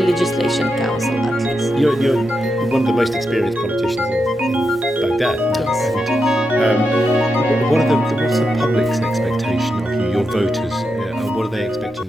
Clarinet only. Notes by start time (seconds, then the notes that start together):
0.11 C#5
0.41 C#5
0.70 C#5
1.00 C#5
1.29 C#5
1.59 C#5
5.38 C#5
5.67 C#5
5.97 C#5
6.25 C#5
6.56 C#5
6.84 C#5
7.13 C#5
7.43 C#5
7.72 C#5
8.01 C#5
8.31 C#5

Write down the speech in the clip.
legislation council at least. You're, you're one of the most experienced politicians in, in Baghdad now. Yes. And um, what are the what's the public's expectation of you, your voters? Uh, what are they expecting